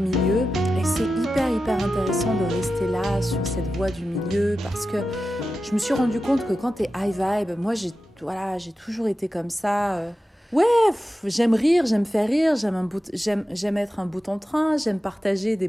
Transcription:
0.00 0.12 E2 medium
0.13 0.53 C#2 medium
0.13 1.29 C#3 medium
0.13 1.30 F#3 soft
0.13 1.30 B3 medium
0.13 1.30 E4 medium
0.13 1.31 A#4 medium
0.13 ride medium
0.54 0.95 F#2 medium
0.54 0.81 F#4 medium
0.54 hi-hat pedal soft
0.54 ride medium
0.83 0.98 D#4 medium
0.96 1.36 E2 medium
0.96 1.27 E4 medium
0.96 hi-hat pedal medium
0.96 ride medium
1.24 1.42 C#4 medium
1.24 ride soft
1.37 1.78 C#2 medium
1.37 1.67 D#4 medium
1.37 ride medium
1.65 1.83 F#4 medium
1.65 kick soft
1.78 2.05 B1 medium
1.78 2.08 G#4 medium
1.78 hi-hat pedal soft
1.78 ride medium
2.07 2.60 C#3 medium
2.07 2.60 F#3 medium
2.07 2.60 B3 medium
2.07 2.61 E4 medium
2.07 2.26 F4 medium
2.07 2.61 A#4 medium
2.07 ride soft
2.20 2.61 A1 medium
2.20 ride medium
2.25 2.50 F#4 medium
2.49 3.43 A#4 medium
2.49 snare soft
2.62 3.03 G#1 medium
2.62 ride soft
3.03 3.44 A#1 medium
3.03 hi-hat pedal medium
3.03 ride medium
3.31 3.84 C#3 medium
3.31 3.84 F#3 medium
3.31 3.85 B3 medium
3.31 3.85 E4 medium
3.31 3.85 A#4 medium
3.31 kick soft
3.45 3.86 B1 medium
3.45 hi-hat pedal soft
3.45 ride medium
3.74 ride soft
3.87 4.28 E2 medium
3.87 ride medium
4.15 4.28 D#3 medium
4.15 4.28 G#3 soft
4.15 4.28 C#4 medium
4.15 4.28 F#4 medium
4.15 4.29 B4 medium
4.28 4.69 F#2 medium
4.28 hi-hat pedal medium
4.28 ride medium
4.57 snare medium
4.70 5.11 G#2 medium
4.70 4.98 G#4 medium
4.70 ride medium
4.97 5.51 F#3 medium
4.97 5.51 B3 soft
4.97 5.51 E4 soft
4.97 5.52 A#4 soft
4.97 5.16 A#4 medium
4.97 5.52 D#5 medium
5.12 5.53 E2 medium
5.12 5.44 B4 medium
5.12 ride medium
5.39 5.52 D#3 medium
5.39 5.52 G#3 medium
5.39 5.52 C#4 medium
5.39 5.58 D#4 medium
5.39 5.53 F#4 medium
5.39 5.53 B4 medium
5.39 snare soft
5.54 5.95 C#2 medium
5.54 5.84 G#4 medium
5.54 hi-hat pedal medium
5.54 ride medium
5.82 5.98 B4 medium
5.82 snare soft
5.82 ride soft
5.95 6.36 D#2 medium
5.95 6.20 D#3 medium
5.95 6.20 G#3 soft
5.95 6.21 C#4 medium
5.95 6.21 F#4 medium
5.95 6.24 A#4 medium
5.95 6.21 B4 medium
5.95 hi-hat pedal soft
5.95 ride medium
6.23 6.37 G#4 medium
6.23 snare soft
6.23 ride soft
6.36 6.78 C#2 medium
6.36 7.01 E3 medium
6.36 7.01 A#3 medium
6.36 7.01 D#4 medium
6.36 6.55 F#4 medium
6.36 7.02 G#4 medium
6.36 7.02 C#5 medium
6.36 ride medium
6.79 7.20 B1 medium
6.79 ride soft
7.00 7.14 F#5 medium
7.05 7.59 D#3 medium
7.05 7.59 G#3 medium
7.05 7.60 C#4 soft
7.05 7.60 F#4 soft
7.05 7.60 C#5 medium
7.12 7.25 D#5 medium
7.20 7.46 F#1 medium
7.20 7.34 E5 medium
7.20 hi-hat pedal soft
7.20 ride medium
7.32 7.45 D#5 medium
7.44 7.56 C#5 medium
7.49 muted upright bass stroke soft
7.49 ride soft
7.54 7.68 B4 medium
7.62 8.03 G#1 medium
7.62 ride medium
7.66 7.77 A#4 medium
7.76 7.86 C#4 soft
7.84 7.98 E4 medium
7.89 8.42 C#3 medium
7.89 8.43 F#3 medium
7.89 8.43 B3 medium
7.89 8.43 E4 medium
7.89 8.43 A#4 medium
7.89 snare soft
7.96 8.08 G#4 medium
8.03 8.45 A#1 medium
8.03 8.15 F#4 medium
8.03 hi-hat pedal soft
8.03 ride medium
8.15 8.25 C#4 medium
8.31 snare soft
8.31 ride soft
8.46 8.86 B1 medium
8.46 hi-hat pedal soft
8.46 ride medium
8.73 kick soft
8.73 ride soft
8.87 9.28 G#1 medium
8.87 ride soft
9.15 snare soft
9.29 9.70 G#2 medium
9.29 hi-hat pedal medium
9.29 ride medium
9.56 10.09 E3 medium
9.56 10.10 A#3 medium
9.56 10.10 D#4 medium
9.56 10.10 G#4 medium
9.56 10.10 C#5 medium
9.56 kick medium
9.71 10.12 E2 medium
9.84 snare soft
9.98 snare medium

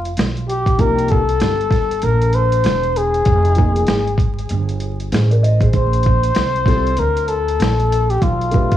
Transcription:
0.00 0.14 F1 medium
0.00 0.22 F4 medium
0.05 closed hi-hat medium
0.17 0.76 B1 medium
0.17 snare loud
0.17 closed hi-hat medium
0.37 closed hi-hat soft
0.49 0.81 G4 medium
0.49 closed hi-hat medium
0.66 kick medium
0.66 closed hi-hat soft
0.78 1.38 C2 medium
0.78 1.17 F3 medium
0.78 1.17 A#3 medium
0.78 1.18 D#4 medium
0.78 1.18 G4 medium
0.78 1.12 A#4 loud
0.78 kick medium
0.78 closed hi-hat medium
0.98 closed hi-hat soft
1.08 2.05 A4 loud
1.08 kick medium
1.08 closed hi-hat medium
1.29 closed hi-hat medium
1.40 2.00 G1 medium
1.40 snare loud
1.40 closed hi-hat medium
1.61 closed hi-hat soft
1.71 kick medium
1.71 snare soft
1.71 closed hi-hat medium
1.91 closed hi-hat medium
2.02 2.62 A#1 medium
2.02 2.37 A#4 medium
2.02 closed hi-hat medium
2.22 closed hi-hat soft
2.33 2.98 C5 medium
2.33 closed hi-hat medium
2.52 closed hi-hat medium
2.64 3.23 E1 medium
2.64 snare loud
2.64 closed hi-hat medium
2.83 closed hi-hat soft
2.96 4.20 G#4 medium
2.96 closed hi-hat medium
3.14 closed hi-hat soft
3.25 3.85 F1 medium
3.25 kick medium
3.25 closed hi-hat medium
3.45 closed hi-hat soft
3.55 3.95 F3 medium
3.55 3.96 A#3 medium
3.55 3.96 D#4 medium
3.55 3.96 G#4 medium
3.55 kick medium
3.55 closed hi-hat medium
3.76 closed hi-hat medium
3.87 4.47 G#1 medium
3.87 snare loud
3.87 closed hi-hat medium
4.08 closed hi-hat soft
4.18 kick loud
4.18 closed hi-hat medium
4.39 closed hi-hat soft
4.49 5.09 G1 medium
4.49 closed hi-hat medium
4.69 closed hi-hat medium
4.80 closed hi-hat medium
5.00 closed hi-hat medium
5.12 5.71 A1 loud
5.12 5.30 G#4 soft
5.12 5.30 C5 medium
5.12 snare loud
5.12 closed hi-hat medium
5.31 5.43 A#4 medium
5.31 5.42 D5 medium
5.31 closed hi-hat soft
5.43 5.60 C5 medium
5.43 5.61 D#5 medium
5.43 closed hi-hat medium
5.61 5.92 G#4 soft
5.61 5.91 C5 medium
5.61 kick medium
5.61 closed hi-hat soft
5.73 6.33 A#1 loud
5.73 7.01 C5 medium
5.73 kick medium
5.73 closed hi-hat medium
5.93 closed hi-hat soft
6.03 kick medium
6.03 closed hi-hat medium
6.23 closed hi-hat medium
6.35 6.95 C2 medium
6.35 snare loud
6.35 closed hi-hat medium
6.56 closed hi-hat soft
6.66 6.90 G3 medium
6.66 6.90 C4 medium
6.66 6.91 F4 medium
6.66 6.91 A4 medium
6.66 kick loud
6.66 snare soft
6.66 closed hi-hat medium
6.87 closed hi-hat soft
6.97 7.57 D2 medium
6.97 7.30 A#4 medium
6.97 closed hi-hat medium
7.17 closed hi-hat medium
7.28 8.12 A4 medium
7.28 closed hi-hat medium
7.48 closed hi-hat medium
7.60 8.18 A#1 medium
7.60 snare loud
7.60 closed hi-hat medium
7.80 closed hi-hat soft
7.92 closed hi-hat medium
8.10 8.24 G4 medium
8.10 closed hi-hat soft
8.22 8.77 B1 medium
8.22 8.77 F4 medium
8.22 kick medium
8.22 closed hi-hat medium
8.41 closed hi-hat soft
8.51 8.77 A3 medium
8.51 8.77 D4 medium
8.51 8.77 G4 medium
8.51 8.77 B4 medium
8.51 kick medium
8.51 closed hi-hat medium
8.71 kick loud
8.71 closed hi-hat medium

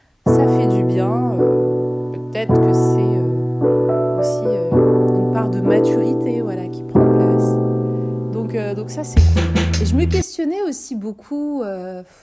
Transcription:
0.26 2.47 B2 soft
0.26 2.48 B3 soft
0.26 2.49 E4 soft
0.26 1.37 F#4 soft
0.26 1.37 A4 medium
1.38 2.49 D4 soft
1.38 2.49 F#4 soft
1.38 2.49 A4 soft
1.38 2.50 B4 soft
2.49 4.70 B2 medium
2.49 4.71 B3 soft
2.49 4.72 E4 soft
2.49 3.60 F#4 soft
2.49 3.61 A4 medium
3.61 4.72 D4 soft
3.61 4.72 F#4 soft
3.61 4.73 A4 soft
3.61 4.44 B4 soft
3.89 4.27 E5 soft
4.18 4.61 D5 soft
4.45 4.83 B4 soft
4.71 6.93 B2 soft
4.71 6.95 B3 soft
4.71 5.63 D4 soft
4.71 6.96 F#4 soft
4.71 5.65 G4 soft
4.76 5.65 A4 medium
5.65 6.95 D4 soft
5.65 6.95 E4 soft
5.65 6.94 G4 soft
5.65 6.96 A4 soft
5.65 6.96 B4 soft
6.95 9.18 B2 medium
6.95 9.18 A3 soft
6.95 9.18 C4 soft
6.95 9.18 D#4 soft
6.95 9.18 G4 medium
9.17 10.22 E2 medium
9.17 kick soft
9.17 open hi-hat soft
9.36 snare soft
9.55 snare soft
9.73 closed hi-hat medium
10.12 open hi-hat soft

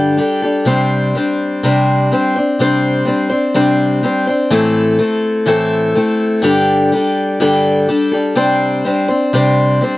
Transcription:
0.00 0.19 G2 medium
0.00 0.19 D3 medium
0.00 0.16 G3 medium
0.00 0.17 D4 medium
0.00 0.18 G4 medium
0.00 0.19 A4 loud
0.17 0.43 G3 medium
0.17 0.43 D4 medium
0.17 0.42 G4 medium
0.17 0.41 A4 medium
0.42 0.65 G3 soft
0.42 0.66 D4 soft
0.42 0.67 G4 soft
0.42 0.66 A4 soft
0.65 1.15 C3 medium
0.65 1.14 G3 medium
0.65 1.16 C4 medium
0.65 1.15 D4 medium
0.65 1.17 C5 medium
1.15 1.63 G3 medium
1.15 1.64 C4 medium
1.15 1.63 D4 medium
1.15 1.65 C5 medium
1.63 2.12 C3 medium
1.63 2.10 G3 medium
1.63 2.12 C4 medium
1.63 2.12 D4 medium
1.63 2.14 C5 medium
2.11 2.36 G3 medium
2.11 2.36 C4 medium
2.11 2.37 D4 medium
2.11 2.35 C5 medium
2.36 2.59 C4 soft
2.36 2.59 D4 soft
2.36 2.60 C5 soft
2.59 3.08 C3 medium
2.59 3.04 G3 medium
2.59 3.06 C4 medium
2.59 3.06 D4 medium
2.59 3.08 C5 loud
3.05 3.31 G3 medium
3.05 3.31 C4 medium
3.05 3.30 D4 medium
3.05 3.28 C5 medium
3.30 3.54 C4 soft
3.30 3.54 D4 medium
3.30 3.55 C5 medium
3.54 4.03 C3 medium
3.54 4.02 G3 medium
3.54 4.03 C4 medium
3.54 4.03 D4 loud
3.54 4.04 C5 medium
4.03 4.28 G3 medium
4.03 4.28 C4 medium
4.03 4.27 D4 medium
4.03 4.26 C5 medium
4.27 4.51 C4 soft
4.27 4.52 D4 soft
4.27 4.52 C5 medium
4.50 4.99 A2 medium
4.50 4.99 E3 loud
4.50 4.98 A3 medium
4.50 4.98 C4 medium
4.50 4.99 E4 medium
4.50 5.01 A4 loud
4.99 5.47 A3 medium
4.99 5.46 C4 medium
4.99 5.46 E4 medium
4.99 5.48 A4 medium
5.46 5.95 A2 medium
5.46 5.95 E3 medium
5.46 5.94 A3 medium
5.46 5.95 C4 medium
5.46 5.96 E4 medium
5.46 5.96 A4 medium
5.95 6.43 A3 medium
5.95 6.43 C4 medium
5.95 6.44 E4 medium
5.95 6.43 A4 medium
6.42 6.91 G2 medium
6.42 6.92 D3 medium
6.42 6.92 G3 medium
6.42 6.93 D4 medium
6.42 6.94 G4 medium
6.42 6.92 A4 medium
6.92 7.40 G3 medium
6.92 7.41 D4 medium
6.92 7.42 G4 medium
6.92 7.41 A4 medium
7.40 7.88 G2 medium
7.40 7.88 D3 medium
7.40 7.88 G3 medium
7.40 7.88 D4 medium
7.40 7.90 G4 medium
7.40 7.89 A4 medium
7.88 8.13 G3 medium
7.88 8.12 D4 medium
7.88 8.12 G4 medium
7.88 8.10 A4 medium
8.12 8.34 G3 soft
8.12 8.35 D4 soft
8.12 8.36 G4 soft
8.12 8.36 A4 medium
8.35 8.84 C3 medium
8.35 8.84 G3 medium
8.35 8.86 C4 medium
8.35 8.85 D4 medium
8.35 8.87 C5 medium
8.85 9.09 G3 medium
8.85 9.10 C4 medium
8.85 9.09 D4 medium
8.85 9.07 C5 medium
9.08 9.33 C4 soft
9.08 9.33 D4 medium
9.08 9.33 C5 medium
9.33 9.81 C3 medium
9.33 9.80 G3 medium
9.33 9.82 C4 medium
9.33 9.82 D4 loud
9.33 9.83 C5 medium
9.81 9.98 G3 medium
9.81 9.98 C4 medium
9.81 9.98 D4 medium
9.81 9.98 C5 medium

